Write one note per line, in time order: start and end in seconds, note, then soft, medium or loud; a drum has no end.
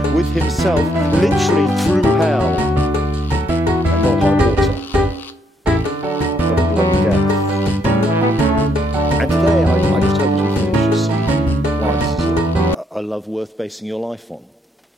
0.00 0.53 D2 medium
0.04 0.35 D3 medium
0.04 0.35 D4 medium
0.04 0.35 D5 medium
0.04 cowbell loud
0.04 long guiro medium
0.04 maracas medium
0.23 high conga soft
0.23 maracas medium
0.40 0.56 F#3 medium
0.40 0.56 F#4 medium
0.40 0.56 A4 medium
0.40 cowbell medium
0.40 high conga medium
0.40 low agogo loud
0.40 short guiro medium
0.40 claves medium
0.40 maracas medium
0.58 1.09 E2 loud
0.58 0.89 E3 loud
0.58 0.89 E4 loud
0.58 0.89 E5 medium
0.58 low agogo medium
0.58 short guiro medium
0.58 maracas soft
0.77 0.91 D4 medium
0.77 cowbell loud
0.77 high conga soft
0.77 low conga medium
0.77 low agogo loud
0.77 long guiro medium
0.77 claves medium
0.77 maracas medium
0.89 1.03 E4 loud
0.95 1.10 E3 medium
0.95 1.10 E4 medium
0.95 1.10 E5 loud
0.95 high conga soft
1.01 1.15 D4 medium
1.13 1.98 G2 medium
1.13 1.29 G3 medium
1.13 1.34 C#4 medium
1.13 1.29 G4 medium
1.13 1.29 B4 medium
1.13 cowbell medium
1.13 high conga medium
1.13 low agogo medium
1.13 short guiro medium
1.13 maracas medium
1.31 1.47 G3 loud
1.31 1.51 F#4 loud
1.31 1.47 G4 medium
1.31 1.47 G5 loud
1.31 cowbell medium
1.31 high conga medium
1.31 short guiro medium
1.31 maracas soft
1.48 1.65 B3 medium
1.48 1.69 G4 loud
1.48 1.65 B4 medium
1.48 1.65 D5 medium
1.48 cowbell loud
1.48 low agogo loud
1.48 long guiro medium
1.48 claves medium
1.48 maracas medium
1.67 1.98 G3 medium
1.67 1.88 B3 medium
1.67 1.98 G4 medium
1.67 1.98 G5 medium
1.67 high conga soft
1.85 2.04 D4 medium
1.85 cowbell medium
1.85 high conga medium
1.85 low agogo medium
1.85 short guiro medium
1.85 maracas medium
2.03 2.38 A2 medium
2.03 2.34 C#4 medium
2.03 2.25 G4 loud
2.03 2.34 C#5 medium
2.03 2.34 E5 medium
2.03 cowbell medium
2.03 high conga loud
2.03 low agogo loud
2.03 short guiro medium
2.03 claves medium
2.03 maracas soft
2.22 3.32 F#4 loud
2.22 cowbell loud
2.22 low agogo medium
2.22 long guiro medium
2.22 maracas medium
2.40 2.57 E2 medium
2.40 2.70 C#4 medium
2.40 2.70 C#5 medium
2.40 2.71 E5 medium
2.40 high conga soft
2.40 low agogo medium
2.40 maracas medium
2.58 3.43 D2 medium
2.58 cowbell medium
2.58 high conga medium
2.58 low timbale medium
2.58 low agogo loud
2.58 short guiro medium
2.58 claves medium
2.58 maracas medium
2.76 2.91 D3 medium
2.76 2.92 D4 loud
2.76 2.92 D5 medium
2.76 high conga medium
2.76 short guiro medium
2.76 maracas soft
2.94 3.24 D3 medium
2.94 3.24 D4 medium
2.94 3.25 D5 medium
2.94 cowbell loud
2.94 high conga soft
2.94 long guiro medium
2.94 maracas medium
3.13 high conga soft
3.13 maracas medium
3.30 3.46 F#3 medium
3.30 3.46 F#4 medium
3.30 3.46 A4 medium
3.30 cowbell medium
3.30 high conga loud
3.30 low agogo loud
3.30 short guiro medium
3.30 claves medium
3.30 maracas medium
3.48 4.00 E2 loud
3.48 3.79 E3 loud
3.48 3.79 E4 medium
3.48 3.79 E5 loud
3.48 high conga soft
3.48 low agogo medium
3.48 short guiro medium
3.48 maracas soft
3.67 3.84 F#4 loud
3.67 cowbell loud
3.67 high conga soft
3.67 low conga medium
3.67 low agogo loud
3.67 long guiro medium
3.67 claves medium
3.67 maracas medium
3.85 4.00 E3 loud
3.85 4.19 E4 loud
3.85 4.00 E4 medium
3.85 4.00 E5 loud
3.85 high conga soft
3.85 low conga medium
3.85 maracas medium
4.03 4.37 G2 loud
4.03 4.18 G3 medium
4.03 4.18 G4 medium
4.03 4.18 B4 medium
4.03 cowbell medium
4.03 high conga medium
4.03 low agogo medium
4.03 short guiro medium
4.03 maracas medium
4.21 4.36 G3 medium
4.21 4.39 D4 loud
4.21 4.36 G4 medium
4.21 4.36 G5 loud
4.21 cowbell medium
4.21 high conga medium
4.21 short guiro medium
4.21 maracas soft
4.39 4.53 G1 loud
4.39 4.51 D4 loud
4.39 4.51 G4 loud
4.39 4.49 G4 loud
4.39 4.51 B4 loud
4.39 cowbell loud
4.39 low conga loud
4.39 high timbale loud
4.39 long guiro loud
4.39 claves medium
4.39 maracas loud
4.57 4.71 G1 loud
4.57 4.69 D4 loud
4.57 4.69 G4 medium
4.57 4.67 G4 loud
4.57 4.69 B4 medium
4.57 cowbell loud
4.57 low conga medium
4.57 high timbale loud
4.57 long guiro loud
4.57 claves loud
4.57 maracas loud
4.94 5.08 G1 medium
4.94 5.06 D4 loud
4.94 5.06 G4 loud
4.94 5.04 G4 loud
4.94 5.06 B4 medium
4.94 cowbell loud
4.94 low conga loud
4.94 high timbale loud
4.94 long guiro loud
4.94 claves medium
4.94 maracas loud
5.66 5.80 A1 medium
5.66 5.78 E4 loud
5.66 5.76 E4 loud
5.66 5.78 G4 loud
5.66 5.78 A4 loud
5.66 cowbell loud
5.66 low conga loud
5.66 high timbale loud
5.66 long guiro loud
5.66 claves medium
5.66 maracas medium
5.84 6.00 D3 medium
5.84 6.00 D4 medium
5.84 6.00 D5 medium
5.84 cowbell loud
5.84 high conga soft
5.84 long guiro medium
5.84 maracas medium
6.03 6.37 D3 loud
6.03 6.33 F#3 medium
6.03 6.37 D4 medium
6.03 6.33 F#4 medium
6.03 6.33 A4 medium
6.03 high conga soft
6.21 cowbell medium
6.21 high conga loud
6.21 low agogo loud
6.21 short guiro medium
6.21 claves medium
6.21 maracas medium
6.39 6.90 E2 medium
6.39 6.69 D3 loud
6.39 6.73 E3 loud
6.39 6.69 D4 medium
6.39 6.74 E4 medium
6.39 6.69 D5 loud
6.39 high conga soft
6.39 low agogo medium
6.39 short guiro medium
6.39 maracas soft
6.57 cowbell loud
6.57 high conga soft
6.57 low conga medium
6.57 low agogo loud
6.57 long guiro medium
6.57 claves medium
6.57 maracas medium
6.75 7.10 F#2 medium
6.75 7.09 F#3 loud
6.75 6.91 G3 medium
6.75 6.91 G4 medium
6.75 6.91 B4 medium
6.75 high conga soft
6.75 maracas medium
6.93 7.78 G2 loud
6.93 7.09 G3 medium
6.93 7.10 G4 medium
6.93 7.10 B4 medium
6.93 cowbell medium
6.93 high conga medium
6.93 low agogo medium
6.93 short guiro medium
6.93 maracas medium
7.11 7.67 G2 medium
7.11 7.42 D3 loud
7.11 7.66 G3 loud
7.11 7.42 D4 medium
7.11 7.42 D5 medium
7.11 cowbell medium
7.11 high conga medium
7.11 short guiro medium
7.11 maracas soft
7.30 cowbell loud
7.30 high conga soft
7.30 low agogo loud
7.30 long guiro medium
7.30 claves medium
7.30 maracas medium
7.48 7.78 G3 medium
7.48 7.78 G4 medium
7.48 7.79 B4 medium
7.48 high conga soft
7.48 maracas medium
7.66 cowbell medium
7.66 high conga loud
7.66 low agogo medium
7.66 short guiro medium
7.66 maracas medium
7.84 8.02 G2 medium
7.84 8.35 A2 medium
7.84 8.14 C#3 loud
7.84 8.01 G3 loud
7.84 8.14 C#4 loud
7.84 8.15 C#5 loud
7.84 cowbell medium
7.84 high conga loud
7.84 low agogo loud
7.84 short guiro medium
7.84 claves medium
7.84 maracas soft
8.03 8.21 E3 loud
8.03 8.22 E4 medium
8.03 cowbell loud
8.03 high conga soft
8.03 low agogo medium
8.03 long guiro medium
8.03 maracas medium
8.21 8.31 B2 medium
8.21 8.36 E3 medium
8.21 8.29 B3 loud
8.21 8.36 E4 medium
8.21 8.36 G4 medium
8.21 high conga soft
8.21 low agogo loud
8.38 9.23 D2 medium
8.38 8.65 A2 medium
8.38 8.69 C#3 medium
8.38 8.64 A3 loud
8.38 8.69 C#4 loud
8.38 8.69 C#5 medium
8.38 cowbell medium
8.38 high conga medium
8.38 low agogo loud
8.38 short guiro medium
8.38 claves medium
8.38 maracas medium
8.57 high conga medium
8.57 short guiro medium
8.57 maracas soft
8.75 8.90 D3 loud
8.75 8.90 D4 medium
8.75 8.91 D5 medium
8.75 cowbell loud
8.75 long guiro medium
8.75 maracas medium
8.93 9.26 D3 loud
8.93 9.23 F#3 medium
8.93 9.27 D4 medium
8.93 9.23 F#4 medium
8.93 9.23 A4 medium
8.93 high conga soft
8.93 maracas medium
9.11 cowbell medium
9.11 high conga loud
9.11 low agogo loud
9.11 short guiro medium
9.11 claves medium
9.11 maracas medium
9.29 9.80 E2 loud
9.29 9.60 D3 loud
9.29 9.65 E3 loud
9.29 9.60 D4 loud
9.29 9.66 E4 medium
9.29 9.60 D5 loud
9.29 low agogo medium
9.29 short guiro medium
9.29 maracas soft
9.47 cowbell loud
9.47 high conga soft
9.47 low conga medium
9.47 low agogo loud
9.47 long guiro medium
9.47 claves medium
9.47 maracas medium
9.65 10.03 F#2 medium
9.65 10.01 F#3 loud
9.65 9.81 G3 medium
9.65 9.81 G4 medium
9.65 9.81 B4 medium
9.65 high conga soft
9.65 low conga medium
9.65 maracas medium
9.83 10.68 G2 medium
9.83 9.99 G3 medium
9.83 9.99 G4 medium
9.83 9.99 B4 medium
9.83 cowbell medium
9.83 high conga medium
9.83 low agogo medium
9.83 short guiro medium
9.83 maracas medium
10.01 10.20 G2 medium
10.01 10.32 D3 medium
10.01 10.19 G3 loud
10.01 10.32 D4 medium
10.01 10.32 D5 loud
10.01 cowbell medium
10.01 high conga medium
10.01 short guiro medium
10.01 maracas soft
10.19 10.53 D3 medium
10.19 10.54 D4 medium
10.19 cowbell loud
10.19 high conga soft
10.19 low agogo loud
10.19 long guiro medium
10.19 claves medium
10.19 maracas medium
10.38 10.68 G3 medium
10.38 10.68 G4 medium
10.38 10.68 B4 medium
10.38 high conga soft
10.56 10.75 F#2 medium
10.56 10.74 F#3 medium
10.56 cowbell medium
10.56 high conga loud
10.56 low agogo medium
10.56 short guiro medium
10.56 maracas medium
10.73 11.24 A2 medium
10.73 11.04 C#3 loud
10.73 11.47 E3 medium
10.73 11.04 C#4 loud
10.73 11.47 E4 medium
10.73 11.04 C#5 loud
10.73 cowbell medium
10.73 high conga loud
10.73 low agogo loud
10.73 short guiro medium
10.73 claves medium
10.73 maracas soft
10.92 cowbell loud
10.92 low agogo medium
10.92 long guiro medium
10.92 maracas medium
11.09 11.25 E3 medium
11.09 11.25 E4 medium
11.09 11.26 G4 medium
11.09 high conga soft
11.09 low agogo medium
11.09 maracas medium
11.27 12.13 D2 medium
11.27 11.58 C#3 medium
11.27 11.58 C#4 medium
11.27 11.59 C#5 medium
11.27 cowbell medium
11.27 high conga medium
11.27 low agogo loud
11.27 short guiro medium
11.27 claves medium
11.27 maracas medium
11.47 high conga loud
11.47 short guiro medium
11.47 maracas soft
11.64 11.80 D3 medium
11.64 11.80 D4 medium
11.64 11.80 D5 medium
11.64 cowbell loud
11.64 long guiro medium
11.64 maracas medium
11.82 12.17 D3 loud
11.82 12.12 F#3 medium
11.82 12.17 D4 medium
11.82 12.12 F#4 medium
11.82 12.13 A4 medium
11.82 high conga soft
12.01 cowbell medium
12.01 high conga loud
12.01 low agogo loud
12.01 short guiro medium
12.01 claves medium
12.01 maracas medium
12.18 12.69 E2 medium
12.18 12.49 D3 medium
12.18 12.56 E3 medium
12.18 12.49 D4 medium
12.18 12.57 E4 medium
12.18 12.49 D5 loud
12.18 high conga soft
12.18 low agogo medium
12.18 short guiro medium
12.18 maracas soft
12.37 cowbell loud
12.37 high conga soft
12.37 low conga medium
12.37 low agogo loud
12.37 long guiro medium
12.37 claves medium
12.37 maracas medium
12.55 12.74 F#2 medium
12.55 12.74 F#3 loud
12.55 12.70 G3 medium
12.55 12.70 G4 medium
12.55 12.70 B4 medium
12.55 high conga soft
12.55 low conga medium
12.55 maracas medium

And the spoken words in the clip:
with Himself, literally through hell and not high water, but a bloody death. And today, I, I, just hope as we finish, you'll see why this is a, a love worth basing your life on.